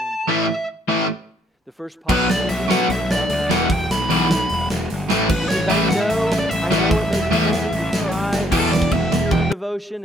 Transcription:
0.00 0.31 A5 loud
0.28 0.44 A2 medium
0.28 0.45 E3 medium
0.28 0.45 A3 loud
0.28 0.67 E5 medium
0.88 1.05 A2 medium
0.88 1.05 E3 loud
0.88 1.05 A3 loud
2.09 2.26 B1 medium
2.09 2.25 B2 medium
2.09 2.26 F#3 medium
2.09 2.26 B3 loud
2.09 2.31 B4 medium
2.09 kick loud
2.09 crash medium
2.29 2.46 B1 medium
2.29 2.49 D5 medium
2.29 snare loud
2.49 2.66 B1 loud
2.49 2.70 E5 medium
2.49 open hi-hat medium
2.70 2.86 B2 medium
2.70 2.87 B2 medium
2.70 2.86 F#3 medium
2.70 2.87 B3 medium
2.70 2.91 F#5 medium
2.70 snare loud
2.89 3.23 B1 loud
2.89 3.11 E5 medium
2.89 open hi-hat medium
3.11 3.48 D5 loud
3.11 snare loud
3.29 3.46 D2 medium
3.29 open hi-hat medium
3.50 3.67 E1 medium
3.50 3.66 E2 loud
3.50 3.66 B2 loud
3.50 3.66 E3 loud
3.50 3.71 F#5 medium
3.50 snare loud
3.70 3.87 E1 medium
3.70 3.92 G5 loud
3.70 kick loud
3.70 open hi-hat medium
3.90 4.07 B1 loud
3.90 4.67 B5 loud
3.90 snare loud
4.10 4.44 B1 loud
4.10 4.26 E2 loud
4.10 4.27 B2 loud
4.10 4.27 E3 loud
4.10 open hi-hat medium
4.31 snare loud
4.49 4.67 E1 medium
4.49 open hi-hat medium
4.70 4.87 E1 loud
4.70 snare loud
4.90 5.08 G1 medium
4.90 open hi-hat medium
5.10 5.28 A1 medium
5.10 5.27 A2 medium
5.10 5.27 E3 medium
5.10 5.27 A3 loud
5.10 snare loud
5.29 5.47 A1 medium
5.29 5.48 B4 medium
5.29 kick loud
5.29 crash loud
5.49 5.67 A1 medium
5.49 5.68 C#5 loud
5.49 snare loud
5.69 5.87 A1 loud
5.69 5.87 A2 medium
5.69 5.87 E3 loud
5.69 5.87 A3 loud
5.69 5.88 E5 medium
5.69 open hi-hat medium
5.89 6.08 A2 medium
5.89 6.00 F#5 loud
5.89 snare loud
6.00 6.09 E5 medium
6.10 6.45 A1 medium
6.10 6.39 E5 loud
6.10 open hi-hat medium
6.32 snare loud
6.39 6.49 D5 loud
6.49 6.68 A1 medium
6.49 6.79 E5 loud
6.49 open hi-hat medium
6.71 6.88 A1 loud
6.71 6.87 A2 loud
6.71 6.87 E3 loud
6.71 6.87 A3 loud
6.71 snare loud
6.79 6.90 F#5 loud
6.90 7.08 A1 medium
6.90 8.11 E5 loud
6.90 kick loud
6.90 open hi-hat medium
7.11 7.28 E1 medium
7.11 snare loud
7.31 7.65 E2 loud
7.31 7.47 A2 loud
7.31 7.48 E3 loud
7.31 7.48 A3 loud
7.31 open hi-hat medium
7.53 snare loud
7.72 7.88 A1 loud
7.72 open hi-hat medium
7.92 8.09 A1 medium
7.92 snare loud
8.12 8.29 A1 loud
8.12 open hi-hat medium
8.33 8.49 F#1 loud
8.33 snare loud
8.51 8.83 E1 medium
8.51 8.70 E2 medium
8.51 8.70 B2 medium
8.51 8.71 E3 medium
8.51 8.71 A4 medium
8.51 kick loud
8.51 crash loud
8.51 crash medium
8.71 8.89 E2 medium
8.71 8.90 B2 medium
8.71 8.91 D5 medium
8.71 snare loud
8.82 kick medium
8.92 9.08 E1 medium
8.92 9.10 E2 medium
8.92 9.10 B2 medium
8.92 9.31 E5 medium
8.92 kick loud
8.92 crash medium
9.12 9.28 E1 medium
9.12 9.30 E2 medium
9.12 9.30 B2 medium
9.12 snare loud
9.31 9.47 E1 loud
9.31 9.49 E2 medium
9.31 9.50 B2 medium
9.31 9.51 G5 medium
9.31 kick loud
9.31 crash medium

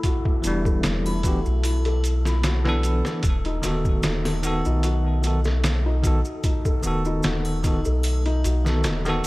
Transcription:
0.00 9.26 A3 medium
0.00 0.44 E4 medium
0.00 0.05 F#4 medium
0.00 0.66 A4 medium
0.00 9.26 A4 medium
0.00 kick medium
0.00 closed hi-hat medium
0.05 0.25 F#4 medium
0.05 maracas soft
0.25 kick medium
0.42 0.80 E1 medium
0.42 1.19 E3 medium
0.42 1.19 B3 medium
0.42 1.20 D4 medium
0.42 0.56 E4 medium
0.42 closed hi-hat medium
0.42 maracas medium
0.47 1.21 G3 loud
0.65 1.03 A4 medium
0.65 kick medium
0.65 maracas soft
0.83 1.42 E1 medium
0.83 snare loud
0.83 closed hi-hat medium
0.83 maracas soft
1.06 1.23 E4 loud
1.06 triangle medium
1.06 maracas soft
1.23 1.38 E3 medium
1.23 1.38 B3 medium
1.23 1.39 D4 medium
1.23 1.45 F#4 medium
1.23 kick medium
1.23 closed hi-hat medium
1.23 maracas medium
1.28 1.40 G4 medium
1.46 3.02 B1 medium
1.46 maracas soft
1.64 1.76 E4 medium
1.64 closed hi-hat medium
1.64 triangle medium
1.64 maracas medium
1.85 2.24 A4 medium
1.85 closed hi-hat soft
2.04 closed hi-hat medium
2.04 maracas medium
2.25 2.43 E4 medium
2.25 snare soft
2.25 maracas soft
2.43 2.65 F#4 medium
2.43 snare loud
2.43 closed hi-hat medium
2.43 maracas soft
2.64 3.21 E3 loud
2.64 3.22 B3 medium
2.64 3.23 D4 medium
2.64 snare medium
2.69 3.23 A4 loud
2.83 2.97 E4 medium
2.83 closed hi-hat medium
2.83 maracas medium
3.05 3.24 A4 medium
3.05 snare medium
3.05 maracas soft
3.23 3.60 D#1 medium
3.23 kick loud
3.23 closed hi-hat medium
3.23 maracas medium
3.45 3.63 D#4 loud
3.45 closed hi-hat soft
3.62 4.00 D#1 medium
3.62 4.38 D#3 medium
3.62 4.39 B3 medium
3.62 3.85 F#4 medium
3.62 4.40 F#4 medium
3.62 snare soft
3.62 closed hi-hat medium
3.62 maracas medium
3.67 4.41 A4 medium
3.85 kick medium
3.85 maracas soft
4.03 4.62 D#1 medium
4.03 4.16 D#4 medium
4.03 snare loud
4.03 closed hi-hat medium
4.03 maracas soft
4.25 4.63 A4 medium
4.25 snare soft
4.25 triangle medium
4.25 maracas soft
4.42 5.19 D#3 medium
4.42 5.20 B3 medium
4.42 5.20 F#4 medium
4.42 closed hi-hat medium
4.42 maracas medium
4.47 5.21 A4 medium
4.65 6.22 B1 medium
4.65 4.83 D#4 medium
4.65 maracas soft
4.83 5.04 F#4 medium
4.83 closed hi-hat medium
4.83 maracas medium
5.22 5.37 D#3 medium
5.22 5.38 B3 medium
5.22 5.36 D#4 medium
5.22 5.39 F#4 medium
5.22 closed hi-hat medium
5.22 maracas medium
5.27 5.40 A4 medium
5.45 5.83 A4 medium
5.45 snare soft
5.45 maracas soft
5.64 snare loud
5.64 closed hi-hat medium
5.64 maracas medium
5.86 6.03 D#4 medium
6.02 6.17 D#3 medium
6.02 6.18 B3 medium
6.02 6.25 F#4 medium
6.02 6.19 F#4 medium
6.02 kick medium
6.02 closed hi-hat medium
6.02 maracas medium
6.07 6.20 A4 medium
6.25 maracas soft
6.44 6.56 D#4 medium
6.44 kick loud
6.44 closed hi-hat medium
6.44 maracas soft
6.65 7.03 A4 medium
6.65 kick medium
6.65 maracas soft
6.82 7.20 D#1 medium
6.82 7.59 D#3 medium
6.82 7.60 B3 medium
6.82 7.61 F#4 medium
6.82 maracas medium
6.87 7.61 A4 medium
7.05 7.23 D#4 medium
7.05 maracas soft
7.23 7.82 D#1 medium
7.23 7.45 F#4 medium
7.23 snare loud
7.23 closed hi-hat medium
7.23 maracas soft
7.45 triangle medium
7.45 maracas soft
7.63 7.78 D#3 medium
7.63 7.78 B3 medium
7.63 7.76 D#4 medium
7.63 7.79 F#4 medium
7.63 kick medium
7.63 closed hi-hat medium
7.63 maracas medium
7.67 7.80 A4 medium
7.85 8.45 B1 medium
7.85 8.23 A4 medium
7.85 maracas soft
8.03 closed hi-hat medium
8.03 triangle medium
8.03 maracas medium
8.26 8.43 D#4 loud
8.26 closed hi-hat soft
8.44 8.87 B1 medium
8.44 8.64 F#4 medium
8.44 closed hi-hat medium
8.44 maracas medium
8.64 9.00 D#3 medium
8.64 9.00 B3 medium
8.64 9.01 F#4 medium
8.64 snare soft
8.64 maracas soft
8.69 9.02 A4 medium
8.84 9.20 D#1 medium
8.84 8.96 D#4 medium
8.84 snare loud
8.84 closed hi-hat medium
8.84 maracas medium
9.05 9.26 D#3 medium
9.05 9.26 B3 medium
9.05 9.26 F#4 medium
9.05 9.26 A4 medium
9.05 snare medium
9.05 maracas soft
9.09 9.26 A4 loud

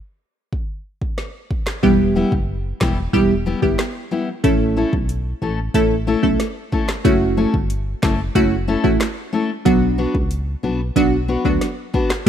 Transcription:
0.53 kick medium
1.02 kick medium
1.18 cross-stick medium
1.18 snare medium
1.51 kick loud
1.67 snare loud
1.67 clap medium
1.83 2.24 E1 loud
1.83 2.43 G3 loud
1.83 2.43 B3 medium
1.83 2.43 E4 medium
1.83 2.43 G4 loud
1.83 kick loud
2.16 2.32 G3 medium
2.16 2.32 B3 medium
2.16 2.32 E4 medium
2.16 2.32 G4 medium
2.32 2.73 F#1 medium
2.32 kick medium
2.81 3.09 E1 loud
2.81 2.97 G3 medium
2.81 2.97 B3 medium
2.81 2.97 E4 medium
2.81 2.98 G4 medium
2.81 kick loud
2.81 snare loud
2.81 clap medium
3.13 3.55 E1 loud
3.13 3.34 G3 loud
3.13 3.34 B3 medium
3.13 3.34 E4 medium
3.13 3.34 G4 loud
3.13 kick medium
3.46 3.62 G3 medium
3.46 3.62 B3 medium
3.46 3.62 E4 medium
3.46 3.61 G4 medium
3.62 3.76 G1 medium
3.62 3.83 G3 medium
3.62 3.83 B3 medium
3.62 3.83 E4 medium
3.62 3.83 G4 medium
3.62 muted steel-string acoustic guitar stroke soft
3.62 kick medium
3.79 cross-stick medium
3.79 snare loud
3.79 clap medium
4.11 4.27 G3 medium
4.11 4.28 B3 medium
4.11 4.28 E4 medium
4.11 4.28 G4 medium
4.44 4.85 A1 loud
4.44 5.04 A3 medium
4.44 5.04 C#4 medium
4.44 5.04 E4 medium
4.44 5.04 A4 loud
4.44 kick loud
4.44 closed hi-hat medium
4.76 4.93 A3 medium
4.76 4.93 C#4 medium
4.76 4.93 E4 loud
4.76 4.93 A4 loud
4.93 5.34 B1 medium
4.93 kick medium
5.09 closed hi-hat medium
5.42 5.69 A1 medium
5.42 5.58 A3 medium
5.42 5.58 C#4 medium
5.42 5.58 E4 medium
5.42 5.58 A4 medium
5.74 6.16 A1 loud
5.74 5.95 A3 loud
5.74 5.95 C#4 medium
5.74 5.95 E4 medium
5.74 5.96 A4 loud
5.74 kick medium
5.74 closed hi-hat medium
6.07 6.23 A3 medium
6.07 6.23 C#4 medium
6.07 6.24 E4 loud
6.07 6.24 A4 loud
6.23 6.37 B1 medium
6.23 6.44 A3 medium
6.23 6.44 C#4 medium
6.23 6.44 E4 medium
6.23 6.44 A4 medium
6.23 kick medium
6.40 cross-stick medium
6.40 snare medium
6.40 closed hi-hat medium
6.72 6.88 A3 medium
6.72 6.89 C#4 medium
6.72 6.89 E4 medium
6.72 6.89 A4 medium
6.72 kick loud
6.89 snare loud
6.89 clap medium
7.04 7.46 F#1 loud
7.04 7.65 A3 medium
7.04 7.65 C#4 medium
7.04 7.65 E4 medium
7.04 7.65 F#4 loud
7.04 kick loud
7.04 closed hi-hat medium
7.37 7.54 A3 medium
7.37 7.54 C#4 medium
7.37 7.54 E4 medium
7.37 7.54 A4 medium
7.54 7.95 G1 medium
7.54 kick medium
7.70 closed hi-hat medium
8.02 8.30 F#1 medium
8.02 8.19 A3 medium
8.02 8.19 C#4 medium
8.02 8.19 E4 medium
8.02 8.19 A4 medium
8.02 kick medium
8.02 snare loud
8.02 clap loud
8.35 8.77 F#1 loud
8.35 8.56 A3 loud
8.35 8.56 C#4 medium
8.35 8.56 E4 medium
8.35 8.56 F#4 loud
8.35 kick medium
8.35 closed hi-hat medium
8.68 8.84 A3 medium
8.68 8.84 C#4 medium
8.68 8.84 E4 medium
8.68 8.85 A4 loud
8.84 8.98 A1 medium
8.84 9.05 A3 medium
8.84 9.05 C#4 medium
8.84 9.05 E4 medium
8.84 9.05 F#4 medium
8.84 kick medium
9.01 cross-stick medium
9.01 snare loud
9.01 clap medium
9.01 closed hi-hat medium
9.33 9.49 A3 medium
9.33 9.49 C#4 medium
9.33 9.50 E4 medium
9.33 9.50 A4 loud
9.65 10.07 B1 loud
9.65 10.25 F#3 medium
9.65 10.26 B3 medium
9.65 10.26 D4 medium
9.65 10.26 F#4 loud
9.65 kick loud
9.65 closed hi-hat medium
9.98 10.14 B3 medium
9.98 10.15 D4 medium
9.98 10.15 F#4 medium
9.98 10.15 B4 medium
10.15 10.56 C#2 medium
10.15 kick medium
10.31 closed hi-hat medium
10.63 10.91 B1 medium
10.63 10.79 B3 medium
10.63 10.80 D4 medium
10.63 10.80 F#4 medium
10.63 10.80 B4 medium
10.96 11.37 B1 medium
10.96 11.17 F#3 loud
10.96 11.17 B3 medium
10.96 11.17 D4 medium
10.96 11.17 F#4 loud
10.96 kick medium
10.96 closed hi-hat medium
11.28 11.45 B3 medium
11.28 11.45 D4 medium
11.28 11.45 F#4 medium
11.28 11.45 B4 loud
11.45 11.59 D2 medium
11.45 11.66 F#3 medium
11.45 11.66 B3 medium
11.45 11.66 D4 medium
11.45 11.66 F#4 medium
11.45 kick medium
11.61 cross-stick medium
11.61 snare medium
11.61 closed hi-hat medium
11.93 12.10 B3 medium
11.93 12.10 D4 loud
11.93 12.10 F#4 loud
11.93 12.11 B4 loud
11.93 kick loud
12.10 snare loud
12.10 clap medium

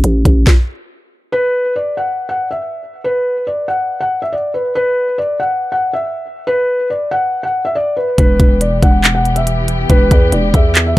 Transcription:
0.04 0.25 A1 loud
0.04 closed hi-hat medium
0.25 0.46 A1 loud
0.25 kick medium
0.25 closed hi-hat medium
0.47 kick loud
0.47 snare medium
1.32 1.73 B4 loud
1.76 1.95 D5 medium
1.97 2.27 F#5 medium
2.29 2.48 F#5 medium
2.51 3.01 E5 medium
3.04 3.44 B4 loud
3.47 3.66 D5 medium
3.68 3.98 F#5 medium
4.00 4.20 F#5 medium
4.22 4.31 E5 medium
4.33 4.52 D5 medium
4.54 4.73 B4 medium
4.75 5.16 B4 loud
5.18 5.37 D5 medium
5.40 5.70 F#5 medium
5.72 5.91 F#5 medium
5.93 6.44 E5 medium
6.47 6.87 B4 loud
6.90 7.09 D5 medium
7.11 7.41 F#5 medium
7.43 7.62 F#5 medium
7.65 7.74 E5 medium
7.75 7.94 D5 medium
7.97 8.16 B4 medium
8.18 8.39 E1 loud
8.18 10.99 E3 medium
8.18 10.99 B3 medium
8.18 10.99 G4 medium
8.18 8.59 B4 loud
8.18 kick loud
8.18 closed hi-hat medium
8.40 8.81 E1 loud
8.40 kick loud
8.40 closed hi-hat medium
8.61 8.80 D5 medium
8.61 closed hi-hat medium
8.82 9.86 E1 loud
8.82 9.13 F#5 medium
8.82 kick medium
8.82 closed hi-hat medium
9.04 clap loud
9.04 closed hi-hat medium
9.15 9.34 F#5 medium
9.25 closed hi-hat soft
9.36 9.86 E5 medium
9.36 closed hi-hat medium
9.47 closed hi-hat medium
9.68 closed hi-hat medium
9.90 10.10 E1 loud
9.90 10.30 B4 loud
9.90 kick loud
9.90 closed hi-hat medium
10.11 10.32 E2 loud
10.11 kick loud
10.11 closed hi-hat medium
10.32 10.53 E1 loud
10.32 10.52 D5 medium
10.32 closed hi-hat medium
10.54 10.95 E2 loud
10.54 10.84 E5 medium
10.54 kick medium
10.54 closed hi-hat medium
10.75 clap loud
10.75 closed hi-hat medium
10.86 10.99 E5 medium

